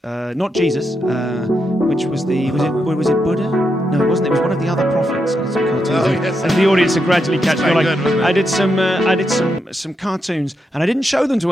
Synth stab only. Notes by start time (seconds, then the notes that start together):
0.55 A3 E4 F#4
1.02 A3 E4 F#4
1.49 A3 E4 F#4
1.80 B3 D4 F#4
2.58 B3 D4 F#4
3.05 A3 E4 F#4
3.52 A3 E4 F#4
3.99 A3 E4 F#4
4.30 B3 C#4 E4
4.77 B3 C#4 E4
5.08 B3 C#4 E4
5.55 A3 E4 F#4
6.02 A3 E4 F#4
6.49 A3 E4 F#4
6.80 B3 D4 F#4
7.58 B3 D4 F#4
8.05 A3 E4 F#4
8.52 A3 E4 F#4
8.99 A3 E4 F#4
9.30 B3 C#4 E4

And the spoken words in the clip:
Uh, not Jesus. Uh, which was the was it was it Buddha? No, it wasn't. It was one of the other prophets. I did some cartoons Oh, yes, I as the audience are gradually catching. like, good, wasn't it? I did some uh, I did some some cartoons, and I didn't show them to